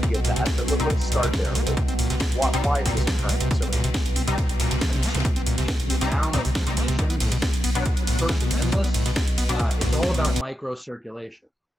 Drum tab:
RD |x---x-x-x-x-x---x---x-x-x---x---|x---x---x---x---x---x-x-x---x---|x---x-x-x-x-x---x---x-x-x---xxxx|x---x---x---x---x---x-x-x-x-x-x-|
HH |x-x-o-x-x-x-o-x-x-x-o-x-x-x-o-x-|x-x-o-x-x-x-o-x-x-x-o-o-x-x-o-x-|x-x-o-x-x-x-o-x-x-x-o-x-x-x-o-x-|x-x-o-x-x-x-o-x-x-x-o-o-x-x-o-x-|
SD |----o---o---------------o-o-----|------o-o---o-------o---o-o-----|----o---o-----------o-o-o-o-oooo|------o-o---o-------o---o---o---|
BD |o-------o-------o-------o-------|o-------o-------o---o---o-------|o-------o-------o-------o-------|o-------o-------o---o---o-------|

RD |x---x-x-x-x-x---x---x-x-x---x---|x---x---x---x---x---x-x-x---x---|
HH |x-x-o-x-x-x-o-x-x-x-o-x-x-x-o-x-|x-x-o-x-x-x-o-x-x-x-o-o-x-x-o-x-|
SD |----o---o---------------o-o-----|------o-o---o-------o---o-o-----|
BD |o-------o-------o-------o-------|o-------o-------o---o---o-------|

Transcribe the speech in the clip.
of get that, but let, us start there. Why, why is this occurring in so many people? I mean, so the the amount of conditions is it's virtually endless. Uh, it's all about microcirculation.